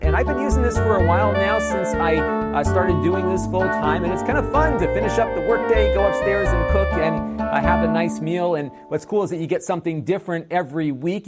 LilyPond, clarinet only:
\new Staff \with { instrumentName = "Clarinet" } { \time 4/4 \tempo 4 = 126 g'16 fis'16 g'8 a'8 bes'8 c''8. d''8. c''8 | bes'8. a'8. g'8 fis'4. r8 | g'16 fis'16 g'8 a'8 bes'8 c''8 d''8 c''8. bes'16 | c''8 d''8 ees''8 d''2 r8 |
d''8 r2. r8 | }